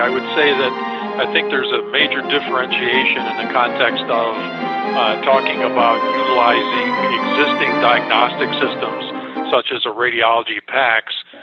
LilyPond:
<<
  \new Staff \with { instrumentName = "Violin section" } { \time 2/4 \key f \minor \tempo 4 = 126 f''8 bes''8 c'''8 bes''8 | aes''4 r4 | c''8 f''8 g''8 aes''8 | bes''8 g''8 f''8 des''8 |
c''8 e''8 f''8 g''8 | aes''8 f''8 ees''8 c''8 | \key c \minor c'''2 | b''8 c'''8 d'''4 |
d''8 ees''8 f''8 d''8 | c''4 r8 g''16 aes''16 | }
  \new Staff \with { instrumentName = "Violin section" } { \time 2/4 \key f \minor des''8 g''8 g''8 g''8 | f''4 r4 | c'8 f'8 g'8 aes'8 | bes'8 g'8 f'8 des'8 |
c'8 e'8 f'8 g'8 | aes'8 f'8 ees'8 c'8 | \key c \minor c''2 | b'8 c''8 d''4 |
d'8 ees'8 f'8 d'8 | c'4 r4 | }
  \new Staff \with { instrumentName = "Viola section" } { \time 2/4 \key f \minor <bes f'>4 <bes g'>4 | <aes aes'>4. r8 | <aes f'>8 <aes f'>8 <aes f'>8 <aes f'>8 | <bes des'>8 <bes des'>8 <bes des'>8 <bes des'>8 |
<bes c'>8 <bes c'>8 <bes c'>8 <bes c'>8 | <aes c'>8 <aes c'>8 <aes c'>8 <aes c'>8 | \key c \minor <aes d'>8 <aes d'>8 <aes d'>8 <aes d'>8 | <g b>8 <g b>8 <g b>8 <g b>8 |
<f c'>8 <f c'>8 <d b>8 <d b>8 | <ees c'>8 <ees c'>8 <ees c'>8 <ees c'>8 | }
  \new Staff \with { instrumentName = "Cello section" } { \clef bass \time 2/4 \key f \minor f8 bes8 c'8 bes8 | aes4 r4 | c8 f8 g8 aes8 | bes8 g8 f8 des8 |
c8 e8 f8 g8 | aes8 f8 ees8 c8 | \key c \minor c'2 | b8 c'8 d'4 |
d8 ees8 f8 d8 | c4 r4 | }
  \new Staff \with { instrumentName = "Double bass section" } { \clef bass \time 2/4 \key f \minor des,4 e,4 | f,4. r8 | f,4 f,4 | f,4 f,4 |
e,4 e,4 | f,4 f,4 | \key c \minor f,4 f,4 | g,,4 g,,4 |
aes,,4 g,,4 | c,4 c,4 | }
>>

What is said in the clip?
I would say that I think there's a major differentiation in the context of uh, talking about utilizing existing diagnostic systems such as a radiology PACS